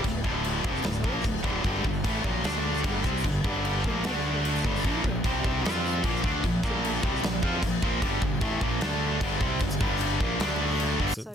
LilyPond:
<<
  \new Staff \with { instrumentName = "Distorted electric guitar" } { \clef bass \time 4/4 \key d \minor \tempo 4 = 151 <d, a,>8 <d, a, d>4 <f, c f>8 <d, a,>8 <bes, f bes>8 <d, a,>8 <d, a, d>8 | <g, d g>8 <g, d>8 <a, e a>8 <bes, f bes>8 <d a d'>4 <g, d g>8 <c g c'>8 | <g, d>8 <g, d g>4 <bes, f bes>8 <d a d'>4. <g, d g>8 | <bes, f bes>8 <bes, f>8 <c g c'>8 <c g c'>8 <f c' f'>4 <bes, f bes>8 <d a d'>8 |
<bes, f>8 <bes, f bes>4 <c g c'>8 <bes, f>8 <f c' f'>8 <bes, f>8 <bes, f bes>8 | <g, d g>8 <g, d>8 <a, e a>8 <bes, f bes>8 <d a d'>4 <g, d g>8 <c g c'>8 | <g, d>8 <g, d g>4 <bes, f bes>8 <d a d'>4. <g, d g>8 | }
  \new Staff \with { instrumentName = "Fingered electric bass" } { \clef bass \time 4/4 \key d \minor d,,8 d,,4 f,,8 d,,8 bes,,8 d,,8 d,,8 | g,,8 g,,8 a,,8 bes,,8 d,4 g,,8 c,8 | g,,8 g,,4 bes,,8 d,4. g,,8 | bes,,8 bes,,8 c,8 c,8 f,4 bes,,8 d,8 |
bes,,8 bes,,4 c,8 bes,,8 f,8 bes,,8 bes,,8 | g,,8 g,,8 a,,8 bes,,8 d,4 g,,8 c,8 | g,,8 g,,4 bes,,8 d,4. g,,8 | }
  \new DrumStaff \with { instrumentName = "Drums" } \drummode { \time 4/4 <cymc bd>8 bd8 cymc8 bd8 <cymc sn>8 bd8 <cymc bd>8 bd8 | <cymc bd>8 bd8 <cymc bd>8 bd8 <cymc sn>4 <cymc bd>8 bd8 | <cymc bd>8 bd8 cymc8 bd8 <cymc sn>4 cymc8 bd8 | <cymc bd>8 bd8 <cymc bd>8 bd8 <cymc sn>4 <cymc bd>8 bd8 |
<cymc bd>8 bd8 cymc8 bd8 <cymc sn>8 bd8 <cymc bd>8 bd8 | <cymc bd>8 bd8 <cymc bd>8 bd8 <cymc sn>4 <cymc bd>8 bd8 | <cymc bd>8 bd8 cymc8 bd8 <cymc sn>4 cymc8 bd8 | }
>>